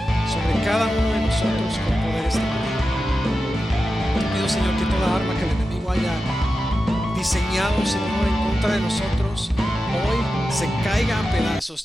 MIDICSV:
0, 0, Header, 1, 6, 480
1, 0, Start_track
1, 0, Tempo, 452489
1, 87, Time_signature, 4, 2, 24, 8
1, 12299, End_track
2, 0, Start_track
2, 0, Title_t, "Lead electric guitar"
2, 0, Program_c, 0, 29
2, 0, Note_on_c, 0, 81, 98
2, 397, Note_off_c, 0, 81, 0
2, 431, Note_on_c, 0, 79, 91
2, 593, Note_off_c, 0, 79, 0
2, 593, Note_on_c, 0, 76, 86
2, 735, Note_off_c, 0, 76, 0
2, 746, Note_on_c, 0, 76, 101
2, 1666, Note_off_c, 0, 76, 0
2, 2025, Note_on_c, 0, 76, 96
2, 2033, Note_on_c, 0, 79, 86
2, 2172, Note_off_c, 0, 79, 0
2, 2176, Note_off_c, 0, 76, 0
2, 2187, Note_on_c, 0, 76, 89
2, 2195, Note_on_c, 0, 79, 79
2, 2323, Note_off_c, 0, 76, 0
2, 2330, Note_off_c, 0, 79, 0
2, 2335, Note_on_c, 0, 76, 74
2, 2343, Note_on_c, 0, 79, 95
2, 2479, Note_off_c, 0, 76, 0
2, 2489, Note_off_c, 0, 79, 0
2, 2498, Note_on_c, 0, 67, 68
2, 2519, Note_on_c, 0, 76, 81
2, 2640, Note_off_c, 0, 67, 0
2, 2657, Note_off_c, 0, 76, 0
2, 2667, Note_on_c, 0, 67, 71
2, 2674, Note_on_c, 0, 76, 71
2, 2806, Note_off_c, 0, 67, 0
2, 2813, Note_off_c, 0, 76, 0
2, 2834, Note_on_c, 0, 67, 76
2, 2839, Note_on_c, 0, 76, 76
2, 2969, Note_off_c, 0, 67, 0
2, 2977, Note_off_c, 0, 76, 0
2, 2991, Note_on_c, 0, 64, 71
2, 2994, Note_on_c, 0, 72, 76
2, 3119, Note_off_c, 0, 64, 0
2, 3132, Note_on_c, 0, 64, 73
2, 3133, Note_off_c, 0, 72, 0
2, 3145, Note_on_c, 0, 72, 87
2, 3277, Note_off_c, 0, 64, 0
2, 3290, Note_off_c, 0, 72, 0
2, 3306, Note_on_c, 0, 64, 65
2, 3312, Note_on_c, 0, 72, 77
2, 3445, Note_off_c, 0, 64, 0
2, 3465, Note_off_c, 0, 72, 0
2, 3465, Note_on_c, 0, 69, 78
2, 3757, Note_off_c, 0, 69, 0
2, 3947, Note_on_c, 0, 76, 84
2, 3955, Note_on_c, 0, 79, 102
2, 4083, Note_off_c, 0, 76, 0
2, 4096, Note_off_c, 0, 79, 0
2, 4096, Note_on_c, 0, 76, 76
2, 4116, Note_on_c, 0, 79, 92
2, 4240, Note_off_c, 0, 76, 0
2, 4257, Note_off_c, 0, 79, 0
2, 4265, Note_on_c, 0, 76, 80
2, 4278, Note_on_c, 0, 79, 104
2, 4405, Note_off_c, 0, 76, 0
2, 4416, Note_on_c, 0, 67, 80
2, 4421, Note_off_c, 0, 79, 0
2, 4421, Note_on_c, 0, 76, 68
2, 4567, Note_off_c, 0, 76, 0
2, 4569, Note_off_c, 0, 67, 0
2, 4581, Note_on_c, 0, 67, 72
2, 4590, Note_on_c, 0, 76, 76
2, 4702, Note_off_c, 0, 67, 0
2, 4703, Note_off_c, 0, 76, 0
2, 4714, Note_on_c, 0, 67, 74
2, 4719, Note_on_c, 0, 76, 79
2, 4869, Note_off_c, 0, 67, 0
2, 4876, Note_off_c, 0, 76, 0
2, 4888, Note_on_c, 0, 64, 75
2, 4895, Note_on_c, 0, 72, 73
2, 5037, Note_off_c, 0, 64, 0
2, 5044, Note_off_c, 0, 72, 0
2, 5066, Note_on_c, 0, 64, 71
2, 5071, Note_on_c, 0, 72, 74
2, 5206, Note_off_c, 0, 64, 0
2, 5215, Note_off_c, 0, 72, 0
2, 5225, Note_on_c, 0, 64, 58
2, 5238, Note_on_c, 0, 72, 71
2, 5365, Note_off_c, 0, 64, 0
2, 5396, Note_off_c, 0, 72, 0
2, 5396, Note_on_c, 0, 69, 89
2, 5684, Note_off_c, 0, 69, 0
2, 6683, Note_on_c, 0, 83, 101
2, 6821, Note_off_c, 0, 83, 0
2, 6839, Note_on_c, 0, 85, 89
2, 6980, Note_off_c, 0, 85, 0
2, 6988, Note_on_c, 0, 83, 94
2, 7134, Note_off_c, 0, 83, 0
2, 7140, Note_on_c, 0, 85, 81
2, 7290, Note_off_c, 0, 85, 0
2, 7309, Note_on_c, 0, 83, 82
2, 7455, Note_off_c, 0, 83, 0
2, 7472, Note_on_c, 0, 85, 89
2, 7616, Note_off_c, 0, 85, 0
2, 7622, Note_on_c, 0, 81, 96
2, 9013, Note_off_c, 0, 81, 0
2, 10182, Note_on_c, 0, 84, 90
2, 10330, Note_off_c, 0, 84, 0
2, 10346, Note_on_c, 0, 81, 84
2, 10491, Note_off_c, 0, 81, 0
2, 10491, Note_on_c, 0, 79, 89
2, 10644, Note_off_c, 0, 79, 0
2, 10664, Note_on_c, 0, 84, 95
2, 10811, Note_off_c, 0, 84, 0
2, 10826, Note_on_c, 0, 81, 90
2, 10970, Note_off_c, 0, 81, 0
2, 10970, Note_on_c, 0, 79, 77
2, 11124, Note_off_c, 0, 79, 0
2, 11154, Note_on_c, 0, 81, 90
2, 11442, Note_off_c, 0, 81, 0
2, 11940, Note_on_c, 0, 78, 92
2, 12243, Note_off_c, 0, 78, 0
2, 12255, Note_on_c, 0, 76, 77
2, 12299, Note_off_c, 0, 76, 0
2, 12299, End_track
3, 0, Start_track
3, 0, Title_t, "Lead electric guitar"
3, 0, Program_c, 1, 29
3, 0, Note_on_c, 1, 73, 78
3, 389, Note_off_c, 1, 73, 0
3, 428, Note_on_c, 1, 69, 63
3, 566, Note_off_c, 1, 69, 0
3, 585, Note_on_c, 1, 69, 73
3, 724, Note_off_c, 1, 69, 0
3, 737, Note_on_c, 1, 69, 73
3, 1647, Note_off_c, 1, 69, 0
3, 2032, Note_on_c, 1, 69, 71
3, 2168, Note_off_c, 1, 69, 0
3, 2181, Note_on_c, 1, 69, 64
3, 2322, Note_off_c, 1, 69, 0
3, 2362, Note_on_c, 1, 69, 70
3, 2493, Note_off_c, 1, 69, 0
3, 2522, Note_on_c, 1, 69, 76
3, 2653, Note_off_c, 1, 69, 0
3, 2690, Note_on_c, 1, 68, 61
3, 2817, Note_off_c, 1, 68, 0
3, 2846, Note_on_c, 1, 68, 62
3, 2975, Note_off_c, 1, 68, 0
3, 3005, Note_on_c, 1, 64, 68
3, 3135, Note_off_c, 1, 64, 0
3, 3153, Note_on_c, 1, 62, 71
3, 3288, Note_off_c, 1, 62, 0
3, 3311, Note_on_c, 1, 62, 74
3, 3461, Note_off_c, 1, 62, 0
3, 3461, Note_on_c, 1, 61, 67
3, 3763, Note_off_c, 1, 61, 0
3, 3935, Note_on_c, 1, 69, 85
3, 4090, Note_off_c, 1, 69, 0
3, 4111, Note_on_c, 1, 69, 58
3, 4246, Note_off_c, 1, 69, 0
3, 4258, Note_on_c, 1, 69, 72
3, 4401, Note_off_c, 1, 69, 0
3, 4428, Note_on_c, 1, 69, 75
3, 4576, Note_off_c, 1, 69, 0
3, 4580, Note_on_c, 1, 68, 71
3, 4722, Note_off_c, 1, 68, 0
3, 4754, Note_on_c, 1, 68, 61
3, 4890, Note_off_c, 1, 68, 0
3, 4914, Note_on_c, 1, 64, 65
3, 5050, Note_off_c, 1, 64, 0
3, 5067, Note_on_c, 1, 62, 69
3, 5206, Note_off_c, 1, 62, 0
3, 5241, Note_on_c, 1, 62, 65
3, 5396, Note_off_c, 1, 62, 0
3, 5396, Note_on_c, 1, 61, 84
3, 5692, Note_off_c, 1, 61, 0
3, 6662, Note_on_c, 1, 74, 75
3, 6805, Note_off_c, 1, 74, 0
3, 6826, Note_on_c, 1, 76, 74
3, 6967, Note_off_c, 1, 76, 0
3, 6981, Note_on_c, 1, 74, 80
3, 7124, Note_off_c, 1, 74, 0
3, 7141, Note_on_c, 1, 76, 70
3, 7284, Note_off_c, 1, 76, 0
3, 7308, Note_on_c, 1, 76, 80
3, 7444, Note_off_c, 1, 76, 0
3, 7457, Note_on_c, 1, 76, 77
3, 7602, Note_off_c, 1, 76, 0
3, 7606, Note_on_c, 1, 73, 71
3, 9005, Note_off_c, 1, 73, 0
3, 10186, Note_on_c, 1, 76, 81
3, 10327, Note_off_c, 1, 76, 0
3, 10344, Note_on_c, 1, 73, 68
3, 10508, Note_off_c, 1, 73, 0
3, 10508, Note_on_c, 1, 69, 70
3, 10655, Note_on_c, 1, 76, 83
3, 10658, Note_off_c, 1, 69, 0
3, 10800, Note_off_c, 1, 76, 0
3, 10817, Note_on_c, 1, 73, 76
3, 10969, Note_off_c, 1, 73, 0
3, 10969, Note_on_c, 1, 69, 69
3, 11128, Note_off_c, 1, 69, 0
3, 11137, Note_on_c, 1, 73, 73
3, 11421, Note_off_c, 1, 73, 0
3, 12299, End_track
4, 0, Start_track
4, 0, Title_t, "Distorted electric guitar"
4, 0, Program_c, 2, 30
4, 92, Note_on_c, 2, 45, 96
4, 390, Note_off_c, 2, 45, 0
4, 391, Note_on_c, 2, 43, 91
4, 558, Note_off_c, 2, 43, 0
4, 563, Note_on_c, 2, 55, 84
4, 865, Note_off_c, 2, 55, 0
4, 874, Note_on_c, 2, 50, 87
4, 1345, Note_off_c, 2, 50, 0
4, 1360, Note_on_c, 2, 45, 90
4, 1828, Note_off_c, 2, 45, 0
4, 1833, Note_on_c, 2, 43, 88
4, 1998, Note_off_c, 2, 43, 0
4, 1998, Note_on_c, 2, 45, 71
4, 2249, Note_off_c, 2, 45, 0
4, 2470, Note_on_c, 2, 45, 85
4, 2778, Note_off_c, 2, 45, 0
4, 2788, Note_on_c, 2, 48, 87
4, 2947, Note_off_c, 2, 48, 0
4, 2960, Note_on_c, 2, 48, 99
4, 3744, Note_off_c, 2, 48, 0
4, 3751, Note_on_c, 2, 45, 89
4, 3906, Note_off_c, 2, 45, 0
4, 3918, Note_on_c, 2, 45, 95
4, 4223, Note_off_c, 2, 45, 0
4, 4224, Note_on_c, 2, 43, 93
4, 4394, Note_off_c, 2, 43, 0
4, 4399, Note_on_c, 2, 55, 89
4, 4704, Note_off_c, 2, 55, 0
4, 4719, Note_on_c, 2, 50, 95
4, 5182, Note_off_c, 2, 50, 0
4, 5186, Note_on_c, 2, 45, 101
4, 5660, Note_on_c, 2, 43, 92
4, 5663, Note_off_c, 2, 45, 0
4, 5833, Note_off_c, 2, 43, 0
4, 5836, Note_on_c, 2, 45, 64
4, 6091, Note_off_c, 2, 45, 0
4, 6305, Note_on_c, 2, 45, 83
4, 6618, Note_off_c, 2, 45, 0
4, 6626, Note_on_c, 2, 48, 91
4, 7103, Note_off_c, 2, 48, 0
4, 7107, Note_on_c, 2, 45, 74
4, 7249, Note_off_c, 2, 45, 0
4, 7281, Note_on_c, 2, 45, 61
4, 7534, Note_off_c, 2, 45, 0
4, 7756, Note_on_c, 2, 45, 106
4, 8063, Note_on_c, 2, 43, 81
4, 8064, Note_off_c, 2, 45, 0
4, 8236, Note_off_c, 2, 43, 0
4, 8240, Note_on_c, 2, 55, 79
4, 8546, Note_off_c, 2, 55, 0
4, 8559, Note_on_c, 2, 50, 90
4, 9024, Note_off_c, 2, 50, 0
4, 9028, Note_on_c, 2, 45, 91
4, 9504, Note_off_c, 2, 45, 0
4, 9512, Note_on_c, 2, 43, 92
4, 9680, Note_off_c, 2, 43, 0
4, 9681, Note_on_c, 2, 45, 69
4, 9933, Note_off_c, 2, 45, 0
4, 10159, Note_on_c, 2, 45, 95
4, 10465, Note_off_c, 2, 45, 0
4, 10476, Note_on_c, 2, 48, 86
4, 10642, Note_off_c, 2, 48, 0
4, 10657, Note_on_c, 2, 48, 105
4, 11432, Note_off_c, 2, 48, 0
4, 11436, Note_on_c, 2, 45, 86
4, 11585, Note_off_c, 2, 45, 0
4, 11598, Note_on_c, 2, 45, 92
4, 11903, Note_off_c, 2, 45, 0
4, 11921, Note_on_c, 2, 43, 88
4, 12083, Note_off_c, 2, 43, 0
4, 12084, Note_on_c, 2, 55, 88
4, 12299, Note_off_c, 2, 55, 0
4, 12299, End_track
5, 0, Start_track
5, 0, Title_t, "Picked electric bass"
5, 0, Program_c, 3, 34
5, 87, Note_on_c, 3, 33, 92
5, 375, Note_off_c, 3, 33, 0
5, 396, Note_on_c, 3, 31, 89
5, 549, Note_off_c, 3, 31, 0
5, 556, Note_on_c, 3, 43, 91
5, 849, Note_off_c, 3, 43, 0
5, 874, Note_on_c, 3, 38, 80
5, 1320, Note_off_c, 3, 38, 0
5, 1354, Note_on_c, 3, 33, 76
5, 1801, Note_off_c, 3, 33, 0
5, 1841, Note_on_c, 3, 31, 73
5, 1996, Note_off_c, 3, 31, 0
5, 2001, Note_on_c, 3, 33, 66
5, 2291, Note_off_c, 3, 33, 0
5, 2485, Note_on_c, 3, 33, 85
5, 2773, Note_off_c, 3, 33, 0
5, 2796, Note_on_c, 3, 36, 86
5, 2953, Note_off_c, 3, 36, 0
5, 2963, Note_on_c, 3, 36, 87
5, 3712, Note_off_c, 3, 36, 0
5, 3748, Note_on_c, 3, 33, 89
5, 3909, Note_off_c, 3, 33, 0
5, 3928, Note_on_c, 3, 33, 83
5, 4216, Note_off_c, 3, 33, 0
5, 4239, Note_on_c, 3, 31, 82
5, 4395, Note_off_c, 3, 31, 0
5, 4406, Note_on_c, 3, 43, 81
5, 4695, Note_off_c, 3, 43, 0
5, 4717, Note_on_c, 3, 38, 90
5, 5163, Note_off_c, 3, 38, 0
5, 5194, Note_on_c, 3, 33, 69
5, 5642, Note_off_c, 3, 33, 0
5, 5677, Note_on_c, 3, 31, 85
5, 5835, Note_off_c, 3, 31, 0
5, 5845, Note_on_c, 3, 33, 78
5, 6135, Note_off_c, 3, 33, 0
5, 6321, Note_on_c, 3, 33, 91
5, 6614, Note_off_c, 3, 33, 0
5, 6640, Note_on_c, 3, 36, 86
5, 7086, Note_off_c, 3, 36, 0
5, 7121, Note_on_c, 3, 33, 64
5, 7278, Note_off_c, 3, 33, 0
5, 7293, Note_on_c, 3, 33, 79
5, 7580, Note_off_c, 3, 33, 0
5, 7770, Note_on_c, 3, 33, 96
5, 8059, Note_off_c, 3, 33, 0
5, 8080, Note_on_c, 3, 31, 86
5, 8238, Note_off_c, 3, 31, 0
5, 8248, Note_on_c, 3, 43, 82
5, 8538, Note_off_c, 3, 43, 0
5, 8566, Note_on_c, 3, 38, 86
5, 9010, Note_off_c, 3, 38, 0
5, 9037, Note_on_c, 3, 33, 73
5, 9485, Note_off_c, 3, 33, 0
5, 9515, Note_on_c, 3, 31, 84
5, 9675, Note_off_c, 3, 31, 0
5, 9687, Note_on_c, 3, 33, 72
5, 9976, Note_off_c, 3, 33, 0
5, 10164, Note_on_c, 3, 33, 84
5, 10454, Note_off_c, 3, 33, 0
5, 10477, Note_on_c, 3, 36, 86
5, 10635, Note_off_c, 3, 36, 0
5, 10649, Note_on_c, 3, 36, 81
5, 11396, Note_off_c, 3, 36, 0
5, 11441, Note_on_c, 3, 33, 83
5, 11594, Note_off_c, 3, 33, 0
5, 11601, Note_on_c, 3, 33, 76
5, 11892, Note_off_c, 3, 33, 0
5, 11913, Note_on_c, 3, 31, 83
5, 12072, Note_off_c, 3, 31, 0
5, 12082, Note_on_c, 3, 43, 80
5, 12299, Note_off_c, 3, 43, 0
5, 12299, End_track
6, 0, Start_track
6, 0, Title_t, "Drums"
6, 84, Note_on_c, 9, 46, 62
6, 87, Note_on_c, 9, 36, 88
6, 190, Note_off_c, 9, 46, 0
6, 193, Note_off_c, 9, 36, 0
6, 399, Note_on_c, 9, 46, 42
6, 482, Note_on_c, 9, 36, 68
6, 505, Note_off_c, 9, 46, 0
6, 570, Note_on_c, 9, 46, 61
6, 576, Note_on_c, 9, 38, 101
6, 588, Note_off_c, 9, 36, 0
6, 676, Note_off_c, 9, 46, 0
6, 682, Note_off_c, 9, 38, 0
6, 877, Note_on_c, 9, 46, 41
6, 983, Note_off_c, 9, 46, 0
6, 1045, Note_on_c, 9, 36, 100
6, 1047, Note_on_c, 9, 46, 65
6, 1151, Note_off_c, 9, 36, 0
6, 1153, Note_off_c, 9, 46, 0
6, 1352, Note_on_c, 9, 46, 44
6, 1354, Note_on_c, 9, 36, 77
6, 1458, Note_off_c, 9, 46, 0
6, 1460, Note_off_c, 9, 36, 0
6, 1520, Note_on_c, 9, 46, 59
6, 1526, Note_on_c, 9, 38, 98
6, 1626, Note_off_c, 9, 46, 0
6, 1632, Note_off_c, 9, 38, 0
6, 1826, Note_on_c, 9, 46, 46
6, 1933, Note_off_c, 9, 46, 0
6, 1995, Note_on_c, 9, 46, 65
6, 2002, Note_on_c, 9, 36, 99
6, 2102, Note_off_c, 9, 46, 0
6, 2108, Note_off_c, 9, 36, 0
6, 2308, Note_on_c, 9, 46, 53
6, 2398, Note_on_c, 9, 36, 74
6, 2414, Note_off_c, 9, 46, 0
6, 2479, Note_on_c, 9, 46, 66
6, 2484, Note_on_c, 9, 38, 105
6, 2504, Note_off_c, 9, 36, 0
6, 2585, Note_off_c, 9, 46, 0
6, 2590, Note_off_c, 9, 38, 0
6, 2790, Note_on_c, 9, 46, 45
6, 2896, Note_off_c, 9, 46, 0
6, 2958, Note_on_c, 9, 46, 69
6, 2963, Note_on_c, 9, 36, 97
6, 3064, Note_off_c, 9, 46, 0
6, 3069, Note_off_c, 9, 36, 0
6, 3275, Note_on_c, 9, 36, 68
6, 3275, Note_on_c, 9, 46, 41
6, 3381, Note_off_c, 9, 36, 0
6, 3381, Note_off_c, 9, 46, 0
6, 3441, Note_on_c, 9, 46, 62
6, 3446, Note_on_c, 9, 38, 100
6, 3547, Note_off_c, 9, 46, 0
6, 3553, Note_off_c, 9, 38, 0
6, 3757, Note_on_c, 9, 46, 50
6, 3863, Note_off_c, 9, 46, 0
6, 3928, Note_on_c, 9, 36, 102
6, 3931, Note_on_c, 9, 46, 60
6, 4034, Note_off_c, 9, 36, 0
6, 4038, Note_off_c, 9, 46, 0
6, 4239, Note_on_c, 9, 46, 45
6, 4322, Note_on_c, 9, 36, 67
6, 4345, Note_off_c, 9, 46, 0
6, 4401, Note_on_c, 9, 46, 59
6, 4407, Note_on_c, 9, 38, 98
6, 4428, Note_off_c, 9, 36, 0
6, 4507, Note_off_c, 9, 46, 0
6, 4513, Note_off_c, 9, 38, 0
6, 4713, Note_on_c, 9, 46, 45
6, 4819, Note_off_c, 9, 46, 0
6, 4876, Note_on_c, 9, 46, 58
6, 4884, Note_on_c, 9, 36, 99
6, 4982, Note_off_c, 9, 46, 0
6, 4991, Note_off_c, 9, 36, 0
6, 5195, Note_on_c, 9, 46, 44
6, 5196, Note_on_c, 9, 36, 67
6, 5301, Note_off_c, 9, 46, 0
6, 5302, Note_off_c, 9, 36, 0
6, 5365, Note_on_c, 9, 46, 56
6, 5370, Note_on_c, 9, 38, 103
6, 5471, Note_off_c, 9, 46, 0
6, 5476, Note_off_c, 9, 38, 0
6, 5678, Note_on_c, 9, 46, 47
6, 5784, Note_off_c, 9, 46, 0
6, 5842, Note_on_c, 9, 46, 62
6, 5846, Note_on_c, 9, 36, 98
6, 5948, Note_off_c, 9, 46, 0
6, 5952, Note_off_c, 9, 36, 0
6, 6154, Note_on_c, 9, 46, 44
6, 6240, Note_on_c, 9, 36, 65
6, 6261, Note_off_c, 9, 46, 0
6, 6327, Note_on_c, 9, 46, 61
6, 6332, Note_on_c, 9, 38, 107
6, 6346, Note_off_c, 9, 36, 0
6, 6433, Note_off_c, 9, 46, 0
6, 6438, Note_off_c, 9, 38, 0
6, 6636, Note_on_c, 9, 46, 48
6, 6742, Note_off_c, 9, 46, 0
6, 6806, Note_on_c, 9, 46, 58
6, 6807, Note_on_c, 9, 36, 108
6, 6912, Note_off_c, 9, 46, 0
6, 6913, Note_off_c, 9, 36, 0
6, 7118, Note_on_c, 9, 36, 76
6, 7118, Note_on_c, 9, 46, 46
6, 7224, Note_off_c, 9, 36, 0
6, 7224, Note_off_c, 9, 46, 0
6, 7288, Note_on_c, 9, 46, 65
6, 7293, Note_on_c, 9, 38, 112
6, 7394, Note_off_c, 9, 46, 0
6, 7399, Note_off_c, 9, 38, 0
6, 7603, Note_on_c, 9, 46, 51
6, 7709, Note_off_c, 9, 46, 0
6, 7765, Note_on_c, 9, 46, 65
6, 7767, Note_on_c, 9, 36, 96
6, 7871, Note_off_c, 9, 46, 0
6, 7873, Note_off_c, 9, 36, 0
6, 8076, Note_on_c, 9, 46, 46
6, 8162, Note_on_c, 9, 36, 69
6, 8182, Note_off_c, 9, 46, 0
6, 8244, Note_on_c, 9, 46, 62
6, 8249, Note_on_c, 9, 38, 101
6, 8268, Note_off_c, 9, 36, 0
6, 8350, Note_off_c, 9, 46, 0
6, 8355, Note_off_c, 9, 38, 0
6, 8554, Note_on_c, 9, 46, 42
6, 8660, Note_off_c, 9, 46, 0
6, 8725, Note_on_c, 9, 46, 57
6, 8727, Note_on_c, 9, 36, 103
6, 8831, Note_off_c, 9, 46, 0
6, 8833, Note_off_c, 9, 36, 0
6, 9034, Note_on_c, 9, 46, 39
6, 9037, Note_on_c, 9, 36, 67
6, 9140, Note_off_c, 9, 46, 0
6, 9143, Note_off_c, 9, 36, 0
6, 9201, Note_on_c, 9, 46, 59
6, 9206, Note_on_c, 9, 38, 104
6, 9307, Note_off_c, 9, 46, 0
6, 9312, Note_off_c, 9, 38, 0
6, 9512, Note_on_c, 9, 46, 42
6, 9618, Note_off_c, 9, 46, 0
6, 9683, Note_on_c, 9, 46, 57
6, 9686, Note_on_c, 9, 36, 99
6, 9789, Note_off_c, 9, 46, 0
6, 9792, Note_off_c, 9, 36, 0
6, 9997, Note_on_c, 9, 46, 46
6, 10082, Note_on_c, 9, 36, 71
6, 10103, Note_off_c, 9, 46, 0
6, 10163, Note_on_c, 9, 46, 64
6, 10169, Note_on_c, 9, 38, 108
6, 10188, Note_off_c, 9, 36, 0
6, 10269, Note_off_c, 9, 46, 0
6, 10275, Note_off_c, 9, 38, 0
6, 10473, Note_on_c, 9, 46, 43
6, 10579, Note_off_c, 9, 46, 0
6, 10647, Note_on_c, 9, 36, 91
6, 10651, Note_on_c, 9, 38, 54
6, 10753, Note_off_c, 9, 36, 0
6, 10757, Note_off_c, 9, 38, 0
6, 10808, Note_on_c, 9, 38, 54
6, 10914, Note_off_c, 9, 38, 0
6, 10962, Note_on_c, 9, 48, 57
6, 11041, Note_off_c, 9, 48, 0
6, 11041, Note_on_c, 9, 48, 59
6, 11128, Note_on_c, 9, 47, 69
6, 11147, Note_off_c, 9, 48, 0
6, 11234, Note_off_c, 9, 47, 0
6, 11280, Note_on_c, 9, 45, 67
6, 11386, Note_off_c, 9, 45, 0
6, 11436, Note_on_c, 9, 43, 79
6, 11518, Note_off_c, 9, 43, 0
6, 11518, Note_on_c, 9, 43, 73
6, 11601, Note_on_c, 9, 49, 95
6, 11603, Note_on_c, 9, 36, 105
6, 11624, Note_off_c, 9, 43, 0
6, 11707, Note_off_c, 9, 49, 0
6, 11709, Note_off_c, 9, 36, 0
6, 11914, Note_on_c, 9, 46, 52
6, 11997, Note_on_c, 9, 36, 67
6, 12020, Note_off_c, 9, 46, 0
6, 12080, Note_on_c, 9, 46, 71
6, 12085, Note_on_c, 9, 38, 109
6, 12103, Note_off_c, 9, 36, 0
6, 12186, Note_off_c, 9, 46, 0
6, 12191, Note_off_c, 9, 38, 0
6, 12299, End_track
0, 0, End_of_file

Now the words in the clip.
sobre cada uno de nosotros con poder esta mañana. Te pido Señor que toda arma que el enemigo haya diseñado Señor en contra de nosotros, hoy se caiga a pedazos.